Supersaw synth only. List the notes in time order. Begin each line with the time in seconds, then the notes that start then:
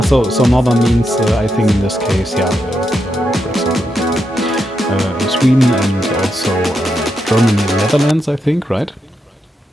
0.03 A3 F#4 G#4 C#5 E5
0.24 A3 F#4 G#4 C#5 E5
0.35 A3 F#4 G#4 C#5 D#5
0.45 A3 F#4 G#4 C#5 E5
0.65 A3 F#4 G#4 C#5 F#5
0.86 A3 F#4 G#4 C#5 F#5
1.07 A3 F#4 G#4 C#5 E5
1.17 A3 F#4 G#4 C#5 G#5
1.27 A3 F#4 G#4 C#5 E5
1.48 A3 F#4 G#4 C#5 G#5
1.69 B3 G#4 A4 C#5 E5
1.90 B3 G#4 A4 C#5 E5
2.00 B3 G#4 A4 C#5 D#5
2.10 B3 G#4 A4 C#5 E5
2.31 B3 G#4 A4 C#5 F#5
2.52 B3 G#4 A4 C#5 F#5
2.73 B3 G#4 A4 C#5 F#5
3.04 B3 G#4 A4 C#5 F#5
3.24 B3 G#4 A4 C#5 G#5
3.35 B3 E4 G#4 C#5 E5
3.55 B3 E4 G#4 C#5 E5
3.66 B3 E4 G#4 C#5 E5
3.76 B3 E4 G#4 C#5 E5
3.97 B3 E4 G#4 C#5 F#5
4.17 B3 E4 G#4 C#5 F#5
4.38 B3 E4 G#4 C#5 E5
4.48 B3 E4 G#4 C#5 G#5
4.59 B3 E4 G#4 C#5 E5
4.79 B3 E4 G#4 C#5 G#5
5.00 B3 E4 G#4 C#5 D#5
5.21 B3 E4 G#4 C#5 D#5
5.31 B3 E4 G#4 C#5 D#5
5.41 B3 E4 G#4 C#5 D#5
5.62 B3 E4 G#4 C#5 E5
5.83 B3 E4 G#4 C#5 E5
6.03 B3 E4 G#4 C#5 D#5
6.14 B3 E4 G#4 C#5 F#5
6.24 B3 E4 G#4 C#5 D#5
6.45 A3 F#4 G#4 C#5 G#5
6.65 A3 F#4 G#4 C#5 E5
6.86 A3 F#4 G#4 C#5 E5
6.97 A3 F#4 G#4 C#5 D#5
7.07 A3 F#4 G#4 C#5 E5
7.28 A3 F#4 G#4 C#5 F#5
7.48 A3 F#4 G#4 C#5 F#5
7.69 A3 F#4 G#4 C#5 E5
7.80 A3 F#4 G#4 C#5 G#5
7.90 A3 F#4 G#4 C#5 E5